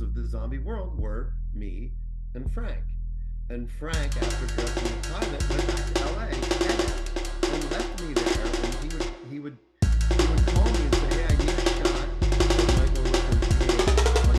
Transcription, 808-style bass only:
0, 0, Header, 1, 2, 480
1, 0, Start_track
1, 0, Tempo, 368098
1, 1292, Time_signature, 4, 2, 24, 8
1, 18746, End_track
2, 0, Start_track
2, 0, Title_t, "808-style bass"
2, 0, Program_c, 0, 38
2, 0, Note_on_c, 0, 33, 88
2, 1269, Note_off_c, 0, 33, 0
2, 1288, Note_on_c, 0, 28, 86
2, 3188, Note_off_c, 0, 28, 0
2, 3208, Note_on_c, 0, 28, 86
2, 5108, Note_off_c, 0, 28, 0
2, 5128, Note_on_c, 0, 31, 86
2, 7028, Note_off_c, 0, 31, 0
2, 7047, Note_on_c, 0, 31, 87
2, 8948, Note_off_c, 0, 31, 0
2, 8963, Note_on_c, 0, 26, 87
2, 10866, Note_off_c, 0, 26, 0
2, 10888, Note_on_c, 0, 26, 89
2, 11850, Note_off_c, 0, 26, 0
2, 12810, Note_on_c, 0, 33, 103
2, 14233, Note_off_c, 0, 33, 0
2, 14249, Note_on_c, 0, 28, 87
2, 15913, Note_off_c, 0, 28, 0
2, 15930, Note_on_c, 0, 31, 93
2, 16149, Note_off_c, 0, 31, 0
2, 16167, Note_on_c, 0, 31, 84
2, 16519, Note_off_c, 0, 31, 0
2, 16539, Note_on_c, 0, 33, 98
2, 16640, Note_off_c, 0, 33, 0
2, 16650, Note_on_c, 0, 28, 106
2, 18074, Note_off_c, 0, 28, 0
2, 18087, Note_on_c, 0, 35, 92
2, 18746, Note_off_c, 0, 35, 0
2, 18746, End_track
0, 0, End_of_file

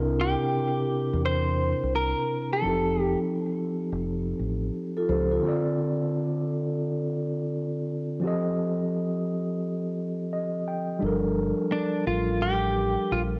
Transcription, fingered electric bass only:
0, 0, Header, 1, 2, 480
1, 0, Start_track
1, 0, Key_signature, -2, "minor"
1, 0, Tempo, 697674
1, 1818, Time_signature, 4, 2, 24, 8
1, 9215, End_track
2, 0, Start_track
2, 0, Title_t, "Fingered electric bass"
2, 0, Program_c, 0, 33
2, 0, Note_on_c, 0, 36, 93
2, 239, Note_off_c, 0, 36, 0
2, 781, Note_on_c, 0, 40, 95
2, 1188, Note_off_c, 0, 40, 0
2, 1261, Note_on_c, 0, 36, 81
2, 1463, Note_off_c, 0, 36, 0
2, 1822, Note_on_c, 0, 29, 92
2, 2159, Note_off_c, 0, 29, 0
2, 2699, Note_on_c, 0, 29, 88
2, 2972, Note_off_c, 0, 29, 0
2, 3023, Note_on_c, 0, 33, 81
2, 3225, Note_off_c, 0, 33, 0
2, 3502, Note_on_c, 0, 37, 90
2, 3705, Note_off_c, 0, 37, 0
2, 7582, Note_on_c, 0, 31, 96
2, 7919, Note_off_c, 0, 31, 0
2, 8304, Note_on_c, 0, 33, 89
2, 8911, Note_off_c, 0, 33, 0
2, 9023, Note_on_c, 0, 34, 82
2, 9215, Note_off_c, 0, 34, 0
2, 9215, End_track
0, 0, End_of_file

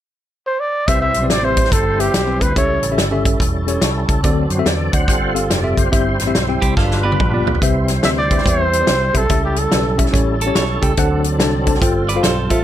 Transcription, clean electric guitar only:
0, 0, Header, 1, 2, 480
1, 0, Start_track
1, 0, Key_signature, 0, "major"
1, 0, Tempo, 420757
1, 1006, Time_signature, 4, 2, 24, 8
1, 14417, End_track
2, 0, Start_track
2, 0, Title_t, "Clean electric guitar"
2, 0, Program_c, 0, 27
2, 7547, Note_on_c, 0, 67, 83
2, 7551, Note_on_c, 0, 64, 48
2, 7714, Note_off_c, 0, 64, 0
2, 7715, Note_off_c, 0, 67, 0
2, 7721, Note_on_c, 0, 65, 66
2, 7722, Note_on_c, 0, 69, 66
2, 8014, Note_off_c, 0, 69, 0
2, 8016, Note_off_c, 0, 65, 0
2, 8024, Note_on_c, 0, 71, 73
2, 8034, Note_on_c, 0, 67, 62
2, 8649, Note_off_c, 0, 71, 0
2, 8654, Note_off_c, 0, 67, 0
2, 11884, Note_on_c, 0, 69, 76
2, 12044, Note_off_c, 0, 69, 0
2, 12045, Note_on_c, 0, 73, 78
2, 12055, Note_on_c, 0, 69, 63
2, 12330, Note_off_c, 0, 69, 0
2, 12337, Note_off_c, 0, 73, 0
2, 12344, Note_on_c, 0, 69, 72
2, 12804, Note_off_c, 0, 69, 0
2, 13788, Note_on_c, 0, 74, 78
2, 13795, Note_on_c, 0, 71, 63
2, 13948, Note_off_c, 0, 74, 0
2, 13953, Note_on_c, 0, 72, 81
2, 13958, Note_off_c, 0, 71, 0
2, 13967, Note_on_c, 0, 69, 68
2, 14249, Note_off_c, 0, 69, 0
2, 14249, Note_off_c, 0, 72, 0
2, 14263, Note_on_c, 0, 69, 69
2, 14269, Note_on_c, 0, 65, 60
2, 14417, Note_off_c, 0, 65, 0
2, 14417, Note_off_c, 0, 69, 0
2, 14417, End_track
0, 0, End_of_file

